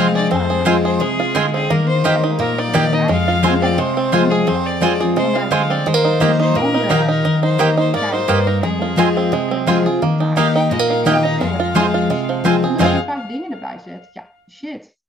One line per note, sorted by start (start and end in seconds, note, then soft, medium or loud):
0.00 0.27 C3 medium
0.00 0.29 F3 medium
0.00 0.28 G#3 medium
0.00 0.29 G#3 medium
0.00 0.30 C4 medium
0.00 0.11 F4 medium
0.00 0.30 F4 medium
0.00 0.12 F5 loud
0.15 0.49 G#4 medium
0.15 0.30 D5 medium
0.31 0.97 F2 medium
0.31 0.81 C4 medium
0.31 0.81 C5 medium
0.50 0.84 G#4 medium
0.65 0.98 F3 medium
0.65 0.99 G#3 medium
0.65 1.00 G#3 medium
0.65 0.75 C4 medium
0.65 0.99 C4 medium
0.65 0.75 F4 loud
0.65 0.99 F4 medium
0.65 0.75 C5 loud
0.65 0.76 G#5 loud
0.84 1.32 G#4 medium
0.84 1.02 C5 medium
1.00 1.33 C3 medium
1.00 1.34 G#3 medium
1.00 1.54 G#4 loud
1.20 1.67 F4 medium
1.35 1.68 D3 medium
1.35 1.70 G#3 medium
1.35 1.44 C4 loud
1.35 1.45 F4 medium
1.35 1.45 C5 medium
1.35 1.45 G#5 loud
1.54 1.70 C4 medium
1.54 1.72 G#4 medium
1.70 2.03 D#3 medium
1.70 2.04 A#3 medium
1.70 1.87 A#4 medium
1.88 2.20 C5 loud
2.04 2.37 D#3 medium
2.04 2.14 A#3 medium
2.04 2.38 A#3 medium
2.04 2.38 D#4 medium
2.04 2.14 G4 medium
2.04 2.38 G4 medium
2.04 2.14 D#5 medium
2.04 2.14 G5 loud
2.24 2.57 D#4 medium
2.39 3.05 A#2 medium
2.39 2.89 A#3 medium
2.39 2.60 A#4 medium
2.58 2.73 D#4 medium
2.58 2.96 D5 loud
2.73 3.07 D#3 medium
2.73 2.83 A#3 medium
2.73 3.07 A#3 medium
2.73 2.92 D#4 medium
2.73 3.07 D#4 medium
2.73 2.84 G4 medium
2.73 3.08 G4 medium
2.73 2.84 D#5 medium
2.73 2.84 G5 loud
2.93 3.09 D#4 medium
2.93 3.09 D#5 medium
3.08 3.75 F2 medium
3.08 3.43 G#3 medium
3.08 3.59 F5 loud
3.28 4.13 F4 medium
3.42 3.76 F3 medium
3.42 3.76 G#3 medium
3.42 3.77 G#3 medium
3.42 3.53 C4 medium
3.42 3.77 C4 medium
3.42 3.53 F4 medium
3.42 3.77 F4 medium
3.42 3.53 C5 medium
3.42 3.53 G#5 medium
3.62 3.96 C4 medium
3.62 3.80 D5 medium
3.78 4.44 C3 medium
3.78 4.28 G#3 medium
3.78 4.32 C5 medium
3.97 4.44 C4 medium
4.12 4.45 F3 medium
4.12 4.46 G#3 medium
4.12 4.22 C4 medium
4.12 4.46 C4 medium
4.12 4.22 F4 medium
4.12 4.62 F4 medium
4.12 4.46 F4 medium
4.12 4.23 C5 medium
4.12 4.23 G#5 medium
4.31 4.49 G#4 medium
4.31 4.79 G#4 medium
4.47 5.13 F2 medium
4.47 4.97 C4 medium
4.47 4.68 C5 loud
4.66 5.01 D5 medium
4.81 4.99 F3 medium
4.81 4.99 G#3 medium
4.81 5.16 G#3 medium
4.81 4.91 C4 medium
4.81 5.00 C4 medium
4.81 4.92 F4 medium
4.81 4.99 F4 medium
4.81 4.92 C5 loud
4.81 4.92 G#5 loud
5.00 5.17 C4 medium
5.00 5.16 F4 medium
5.00 5.48 G#4 medium
5.16 5.50 C3 medium
5.16 5.51 G#3 medium
5.16 5.37 C5 loud
5.35 5.83 F4 medium
5.35 5.52 F5 medium
5.51 5.84 D3 medium
5.51 5.85 G#3 medium
5.51 5.61 C4 medium
5.51 5.61 F4 medium
5.51 5.61 C5 medium
5.51 5.72 F5 medium
5.51 5.61 G#5 medium
5.70 5.86 C4 medium
5.70 5.89 D5 medium
5.86 6.19 D#3 medium
5.86 5.94 G#3 medium
5.86 6.40 C5 medium
5.94 6.20 A#3 medium
6.05 6.40 D#4 medium
6.20 6.53 D#3 medium
6.20 6.30 A#3 medium
6.20 6.54 A#3 medium
6.20 6.54 D#4 medium
6.20 6.30 G4 medium
6.20 6.54 G4 medium
6.20 6.31 D#5 medium
6.20 6.31 G5 medium
6.40 6.73 D#4 medium
6.40 6.58 C5 medium
6.55 7.21 A#2 medium
6.55 7.05 A#3 medium
6.55 7.09 A#4 medium
6.74 6.89 D#4 medium
6.89 7.23 D#3 medium
6.89 6.99 A#3 medium
6.89 7.23 A#3 medium
6.89 7.07 D#4 medium
6.89 7.23 D#4 medium
6.89 7.00 G4 medium
6.89 7.24 G4 medium
6.89 7.00 D#5 medium
6.89 7.00 G5 loud
7.08 7.24 D#4 medium
7.08 7.41 A#4 medium
7.25 7.57 D#3 medium
7.25 7.42 D#4 medium
7.43 7.76 D#4 medium
7.43 7.76 C5 medium
7.58 7.92 D#3 medium
7.58 7.69 A#3 medium
7.58 7.92 A#3 medium
7.58 7.93 D#4 medium
7.58 7.69 G4 loud
7.58 7.93 G4 medium
7.58 7.69 D#5 loud
7.58 7.69 G5 loud
7.77 8.11 D#4 medium
7.77 7.93 C5 medium
7.94 8.27 G#2 medium
7.94 8.27 A#3 medium
7.94 8.12 D5 loud
8.12 8.46 D#4 medium
8.12 8.49 C5 loud
8.28 8.61 G2 medium
8.28 8.38 A#3 medium
8.28 8.63 A#3 medium
8.28 8.38 G4 loud
8.28 8.38 D#5 medium
8.28 8.39 G5 loud
8.47 8.63 D#4 medium
8.47 8.62 A#4 medium
8.63 9.29 F2 medium
8.63 8.97 G#3 medium
8.63 9.82 G#4 medium
8.82 9.29 F4 medium
8.96 9.30 F3 medium
8.96 9.31 G#3 medium
8.96 9.32 G#3 medium
8.96 9.07 C4 medium
8.96 9.31 C4 medium
8.96 9.08 F4 medium
8.96 9.31 F4 medium
8.96 9.08 C5 medium
8.96 9.08 G#5 loud
9.17 9.50 C4 medium
9.32 9.98 C3 medium
9.32 9.82 G#3 medium
9.51 9.99 C4 medium
9.66 9.85 F3 medium
9.66 9.85 G#3 medium
9.66 9.77 C4 medium
9.66 9.86 C4 medium
9.66 9.77 F4 medium
9.66 10.02 F4 medium
9.66 9.85 F4 medium
9.66 9.77 C5 medium
9.66 9.78 G#5 loud
9.86 10.02 C4 soft
9.86 10.01 F4 medium
9.86 10.02 G#4 medium
10.02 10.35 D#3 medium
10.02 10.52 A#3 medium
10.20 10.36 D#4 medium
10.36 10.69 D#3 medium
10.36 10.46 A#3 medium
10.36 10.70 A#3 medium
10.36 10.54 D#4 medium
10.36 10.70 D#4 medium
10.36 10.46 G4 medium
10.36 10.71 G4 medium
10.36 10.47 D#5 medium
10.36 10.54 F5 medium
10.36 10.47 G5 medium
10.55 11.03 D#4 medium
10.55 10.70 G5 medium
10.71 11.37 A#2 medium
10.71 10.79 G#3 medium
10.71 10.88 D#5 medium
10.79 11.06 A#3 medium
10.89 11.38 D#3 medium
10.89 11.04 F5 medium
11.05 11.39 D#3 medium
11.05 11.39 A#3 medium
11.05 11.16 A#3 medium
11.05 11.39 D#4 medium
11.05 11.24 D#4 medium
11.05 11.16 G4 medium
11.05 11.40 G4 loud
11.05 11.16 D#5 medium
11.05 11.25 G5 loud
11.05 11.16 G5 medium
11.23 11.41 D#4 medium
11.23 11.39 A#5 loud
11.39 12.07 F2 medium
11.39 11.90 G#3 medium
11.39 12.40 F5 medium
11.60 11.93 F4 medium
11.75 12.08 F3 medium
11.75 12.08 G#3 medium
11.75 11.85 C4 medium
11.75 12.09 C4 medium
11.75 11.85 F4 loud
11.75 12.09 F4 medium
11.75 12.25 G#4 medium
11.75 11.85 C5 medium
11.75 11.85 G#5 loud
11.94 12.42 F4 medium
12.10 12.76 C3 medium
12.10 12.60 G#3 medium
12.29 12.77 F3 medium
12.44 12.62 F3 medium
12.44 12.63 G#3 medium
12.44 12.54 C4 medium
12.44 12.80 C4 medium
12.44 12.63 C4 medium
12.44 12.55 F4 medium
12.44 12.61 F4 medium
12.44 12.55 C5 medium
12.44 12.55 G#5 medium
12.63 12.79 C4 soft
12.63 12.79 F4 medium
12.63 12.80 G#4 medium
12.78 12.94 F2 medium
12.78 12.94 C3 medium
12.78 12.94 F3 medium
12.78 12.97 G#3 medium
12.78 12.95 G#3 medium
12.78 12.94 C4 medium
12.78 12.95 C4 loud
12.78 12.98 C4 medium
12.78 12.95 F4 medium
12.78 12.95 C5 medium
12.78 12.97 F5 medium
12.78 12.95 G#5 medium
12.84 12.99 F4 medium
12.84 13.00 G#4 medium